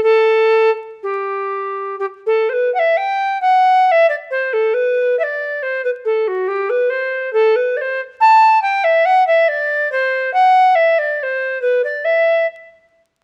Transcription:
0.03 0.70 A4 loud
1.03 1.96 G4 medium
1.99 2.05 G4 medium
2.26 2.51 A4 medium
2.49 2.73 B4 medium
2.49 2.54 C5 medium
2.74 2.80 F#5 medium
2.79 2.99 E5 medium
2.97 3.41 G5 medium
3.41 3.87 F#5 medium
3.87 3.92 F#5 medium
3.91 4.08 E5 medium
4.09 4.15 D5 medium
4.31 4.55 C5 medium
4.53 4.75 A4 medium
4.74 5.18 B4 medium
5.19 5.24 E5 medium
5.23 5.64 D5 medium
5.63 5.84 C5 medium
5.84 5.90 B4 medium
6.05 6.29 A4 medium
6.28 6.49 F#4 medium
6.48 6.71 G4 medium
6.70 6.91 B4 medium
6.90 7.32 C5 medium
7.33 7.57 A4 loud
7.56 7.78 B4 medium
7.77 7.82 D5 medium
7.81 8.01 C5 medium
8.20 8.62 A5 loud
8.62 8.86 G5 medium
8.84 9.07 E5 medium
9.05 9.26 F#5 loud
9.27 9.50 E5 medium
9.48 9.91 D5 loud
9.92 10.33 C5 loud
10.34 10.77 F#5 loud
10.75 11.00 E5 medium
10.99 11.19 D5 medium
11.19 11.61 C5 medium
11.19 11.24 D5 medium
11.62 11.82 B4 medium
11.84 12.06 D5 medium
12.05 12.46 E5 medium

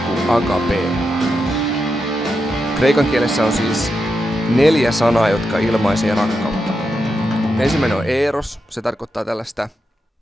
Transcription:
0.00 0.12 F1 medium
0.00 0.14 F2 medium
0.00 0.14 C3 medium
0.00 0.15 F3 loud
0.00 1.47 A3 medium
0.15 0.37 F1 loud
0.15 0.40 F2 medium
0.15 0.41 C3 loud
0.15 0.42 F3 loud
0.15 snare loud
0.15 open hi-hat medium
0.41 0.63 F1 medium
0.41 0.67 F2 medium
0.41 0.67 C3 loud
0.41 0.68 F3 loud
0.41 kick medium
0.56 snare soft
0.68 0.90 F1 loud
0.68 0.93 F2 loud
0.68 0.93 C3 loud
0.68 0.94 F3 loud
0.68 open hi-hat medium
0.93 1.15 F1 loud
0.93 1.20 F2 medium
0.93 1.21 C3 loud
0.93 1.21 F3 medium
0.93 kick loud
1.20 1.42 A1 loud
1.20 1.45 F2 medium
1.20 1.45 C3 loud
1.20 1.45 F3 loud
1.20 snare loud
1.20 open hi-hat medium
1.46 1.68 D2 loud
1.46 1.72 D3 medium
1.46 1.73 A3 medium
1.46 1.73 D4 loud
1.46 kick loud
1.46 crash loud
1.72 1.94 D2 loud
1.72 1.98 D3 loud
1.72 1.98 A3 loud
1.72 1.98 D4 loud
1.97 2.19 D2 medium
1.97 2.23 D3 medium
1.97 2.24 A3 medium
1.97 2.24 D4 loud
2.23 2.45 D2 medium
2.23 2.48 D3 loud
2.23 2.49 A3 loud
2.23 2.50 D4 loud
2.23 snare loud
2.23 open hi-hat medium
2.49 2.71 D3 medium
2.49 2.75 D3 medium
2.49 2.75 A3 loud
2.49 2.76 D4 loud
2.49 kick medium
2.64 snare soft
2.75 2.97 D2 loud
2.75 3.00 D3 medium
2.75 3.01 A3 loud
2.75 3.02 D4 loud
2.75 open hi-hat medium
3.01 3.24 D2 medium
3.01 3.27 D3 medium
3.01 3.27 A3 medium
3.01 3.28 D4 medium
3.01 kick medium
3.28 3.50 D2 loud
3.28 3.52 D3 medium
3.28 3.53 A3 medium
3.28 3.53 D4 medium
3.28 snare medium
3.42 snare medium
3.53 3.75 G#1 loud
3.53 3.78 D3 medium
3.53 3.78 A3 medium
3.53 3.79 D4 loud
3.53 snare medium
3.68 snare loud
3.79 7.55 A1 loud
3.79 7.58 A2 loud
3.79 7.59 E3 loud
3.79 7.60 A3 loud
3.79 kick loud
3.79 crash loud
4.05 kick medium
4.05 crash soft
4.19 crash soft
4.32 kick medium
4.32 crash soft
4.45 crash soft
4.58 kick medium
4.58 crash soft
4.72 crash soft
4.84 kick medium
4.84 crash medium
4.97 crash medium
5.10 kick medium
5.10 crash medium
5.23 crash medium
5.36 kick medium
5.36 crash medium
5.50 crash medium
5.62 kick medium
5.62 crash medium
5.75 crash medium
5.88 kick medium
5.88 crash medium
6.01 crash medium
6.15 snare loud
6.29 snare loud
6.40 high tom medium
6.53 high tom loud
6.66 high tom loud
6.80 mid tom loud
6.92 mid tom loud
7.05 mid tom loud
7.18 mid tom loud
7.31 mid tom loud
7.43 floor tom loud
7.57 floor tom loud
7.64 7.87 A1 medium
7.64 7.88 A2 loud
7.64 7.89 E3 loud
7.64 7.90 A3 loud
7.64 kick loud
7.64 snare loud
7.64 crash loud

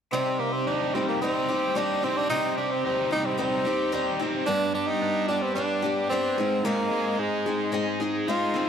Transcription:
0.12 0.94 C3 medium
0.12 1.21 G3 medium
0.12 0.41 C4 medium
0.12 0.95 C4 medium
0.12 0.95 D#4 medium
0.12 0.94 G4 medium
0.39 0.54 A#3 medium
0.39 1.49 G4 medium
0.53 0.66 C4 medium
0.67 0.95 D4 medium
0.67 1.21 D#4 medium
0.94 3.11 G3 medium
0.94 1.08 C4 medium
0.94 1.21 C4 soft
0.94 1.22 D#4 soft
0.94 1.22 G4 soft
1.08 1.21 A#3 medium
1.21 1.49 G3 medium
1.21 1.78 C4 medium
1.21 1.49 C4 medium
1.21 1.48 D#4 medium
1.21 1.47 G4 medium
1.49 1.75 C4 soft
1.49 1.75 D#4 soft
1.49 1.76 G4 soft
1.75 2.03 G3 medium
1.75 2.03 C4 medium
1.75 2.05 D4 medium
1.75 2.03 D#4 medium
1.75 2.01 G4 medium
2.03 2.18 C4 medium
2.03 2.29 C4 soft
2.03 2.30 D#4 soft
2.03 2.30 G4 soft
2.17 2.29 D4 loud
2.29 3.11 C3 medium
2.29 3.37 G3 medium
2.29 3.12 C4 medium
2.29 2.55 D#4 loud
2.29 3.11 D#4 medium
2.29 3.10 G4 medium
2.57 2.73 D4 medium
2.57 3.65 G4 medium
2.71 2.85 C4 medium
2.84 3.10 C4 medium
2.84 3.38 D#4 medium
3.11 4.47 G3 soft
3.11 3.37 C4 soft
3.11 3.27 D#4 medium
3.11 3.38 D#4 soft
3.11 3.38 G4 soft
3.26 3.38 C4 medium
3.38 3.65 G3 medium
3.38 3.66 C4 medium
3.38 4.16 C4 medium
3.38 3.65 D#4 medium
3.38 3.64 G4 medium
3.65 3.92 C4 soft
3.65 3.92 D#4 soft
3.65 3.93 G4 medium
3.92 4.20 G3 medium
3.92 4.20 C4 medium
3.92 4.19 D#4 medium
3.92 4.18 G4 medium
4.19 4.47 C4 soft
4.19 4.48 D#4 soft
4.19 4.47 G4 medium
4.46 5.28 G2 medium
4.46 5.29 G3 medium
4.46 5.29 B3 medium
4.46 4.72 D4 loud
4.46 5.27 G4 medium
4.74 4.89 D4 medium
4.74 5.82 G4 medium
4.88 5.28 D#4 loud
5.02 5.55 D4 medium
5.28 5.54 G3 soft
5.28 5.55 B3 soft
5.28 5.43 D4 medium
5.28 5.55 D4 soft
5.28 5.56 G4 soft
5.42 5.54 C4 medium
5.55 5.83 G3 medium
5.55 5.83 B3 medium
5.55 6.06 D4 medium
5.55 5.83 D4 medium
5.55 5.81 G4 medium
5.82 6.10 G3 soft
5.82 6.11 B3 soft
5.82 6.11 D4 soft
5.82 6.10 G4 medium
6.09 6.38 G3 medium
6.09 6.38 B3 medium
6.09 6.67 C4 medium
6.09 6.39 D4 medium
6.09 6.37 G4 medium
6.38 6.63 G#2 medium
6.38 6.64 C4 soft
6.38 6.65 D#4 soft
6.38 6.65 G#4 medium
6.64 8.00 G#2 medium
6.64 7.46 G#3 medium
6.64 7.21 A#3 medium
6.64 7.48 C4 medium
6.64 7.47 D#4 medium
6.64 7.45 G#4 medium
6.91 7.99 G#4 medium
7.19 8.01 G#3 medium
7.19 7.73 D#4 medium
7.46 8.68 G#3 medium
7.46 7.71 C4 soft
7.46 7.73 D#4 soft
7.46 7.73 G#4 soft
7.72 8.00 G#3 medium
7.72 8.00 C4 medium
7.72 8.00 D#4 medium
7.72 7.99 G#4 medium
8.00 8.28 C4 soft
8.00 8.28 D#4 soft
8.00 8.27 G#4 medium
8.28 8.55 G#3 medium
8.28 8.55 C4 medium
8.28 8.54 D#4 medium
8.28 8.68 F4 medium
8.28 8.53 G#4 medium
8.54 8.68 C4 soft
8.54 8.68 D#4 soft
8.54 8.68 G#4 medium

